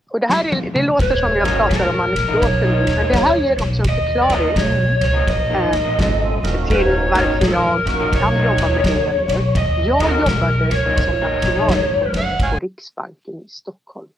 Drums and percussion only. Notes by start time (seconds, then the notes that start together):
0.29 snare
0.52 high tom
0.76 mid tom
0.99 kick, snare, ride
1.45 snare, ride
1.71 kick, snare, ride
2.16 snare, ride
2.42 kick, snare, ride
2.87 snare, ride
3.13 kick, snare, ride
3.59 snare, ride
3.84 kick, snare, ride
4.30 snare, ride
4.56 kick, snare, ride
5.01 snare, ride
5.28 kick, snare, ride
5.73 snare, ride
5.99 kick, snare, ride
6.44 snare, ride
6.70 kick, snare, ride
7.15 snare, ride
7.41 kick, snare, ride
7.87 snare, ride
8.13 kick, snare, ride
8.58 snare, ride
8.84 kick, snare, ride
9.29 snare, ride
9.55 kick, snare, ride
10.00 snare, ride
10.26 kick, snare, ride
10.71 snare, ride
10.97 kick, snare, ride
11.42 snare, ride
11.69 kick, snare, ride
12.14 snare, ride
12.40 kick, snare, ride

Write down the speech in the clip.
Och det här är, det låter som jag pratar om anekdoter nu men det här ger också en förklaring mm. eh, till varför jag kan jobba med det jag gör. Jag jobbade som nationalekonom på Riksbanken i Stockholm.